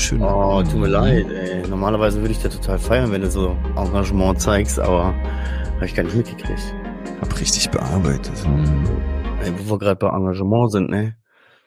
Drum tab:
SH |x--xx--xx--xx--x|x--xx--xx--xx--x|x--xx--xx--xx--x|
SD |--------r-------|--------r-------|--------r-------|
BD |o---o---o---o---|o---o---o---o---|o---o---o---o---|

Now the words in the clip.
schön. Oh, tut mir Mhm. leid, ey. Normalerweise würde ich da total feiern, wenn du so Engagement zeigst, aber habe ich gar nicht mitgekriegt. Hab richtig bearbeitet. Mhm. Ey, wo wir gerade bei Engagement sind, ne?